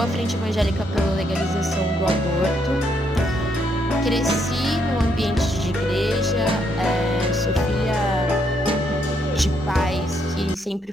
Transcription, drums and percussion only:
0.25 ride medium
0.61 kick medium
0.61 ride medium
0.98 kick medium
0.98 ride medium
1.35 ride medium
1.71 ride medium
2.07 snare loud
2.07 ride medium
2.44 ride medium
2.81 ride medium
3.17 kick loud
3.17 ride medium
3.54 ride medium
3.91 ride medium
4.27 snare loud
4.27 ride medium
4.64 ride medium
5.01 kick medium
5.01 ride medium
5.37 kick loud
5.37 ride medium
5.74 ride medium
6.10 ride medium
6.46 snare loud
6.46 ride medium
6.83 ride medium
7.19 snare soft
7.19 ride medium
7.56 kick loud
7.56 ride medium
7.93 ride medium
8.29 ride medium
8.65 snare loud
8.65 ride medium
9.03 ride medium
9.39 kick medium
9.39 ride medium
9.75 kick loud
9.75 ride medium
10.12 ride medium
10.48 ride medium

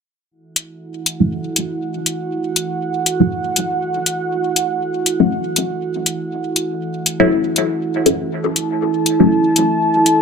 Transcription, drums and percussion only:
0.56 closed hi-hat medium
1.06 closed hi-hat medium
1.56 closed hi-hat medium
2.06 closed hi-hat medium
2.56 closed hi-hat medium
3.06 closed hi-hat medium
3.56 closed hi-hat medium
4.06 closed hi-hat medium
4.56 closed hi-hat medium
5.06 closed hi-hat medium
5.56 closed hi-hat medium
6.06 closed hi-hat medium
6.56 closed hi-hat medium
7.06 closed hi-hat medium
7.56 closed hi-hat medium
8.06 closed hi-hat medium
8.56 closed hi-hat medium
9.06 closed hi-hat medium
9.56 closed hi-hat medium
10.06 closed hi-hat medium

